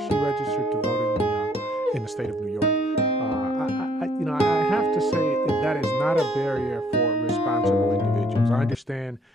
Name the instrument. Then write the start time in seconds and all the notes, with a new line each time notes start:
steel-string acoustic guitar
0.10 F2 G#4
0.47 D#4
0.84 C5
1.16 F2 G#4
1.55 C5
1.90 G#4
2.24 F2
2.62 D#4
2.98 C4
3.32 F2
3.68 C4
4.39 F2 G#4
4.76 D#4
5.13 C5
5.48 F2 G#4
5.83 C5
6.20 G#4
6.56 F2
6.93 D#4
7.29 F4
7.63 G2
7.99 A2
8.35 A#2
8.72 C3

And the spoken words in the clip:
she registered to vote in the uh, in the state of New York. Uh, I- I, you know, I have to say that is not a barrier for responsible individuals. I understand